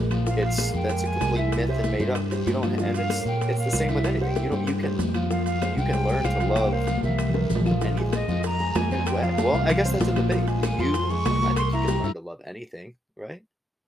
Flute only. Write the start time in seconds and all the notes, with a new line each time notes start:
0.29 F5
0.45 F5
0.75 G5
1.07 G#5
1.38 E5
1.69 E5
2.81 F5
2.96 F5
3.28 G5
3.59 F5
3.89 E5
4.21 G5
5.31 F5
5.46 F5
5.78 G5
6.25 F5
6.57 G5
6.73 F5
7.04 E5
8.15 D#5
8.46 A#5
8.77 G#5
9.08 G5
9.23 F5
10.65 G#5
10.80 C6
11.10 C#6
11.57 C6
11.73 A#5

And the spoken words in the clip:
it's that's a complete myth and made up and you don't and it's it's the same with anything you don't you can you can learn to love anything in a way well i guess that's a debate do you i think you can learn to love anything right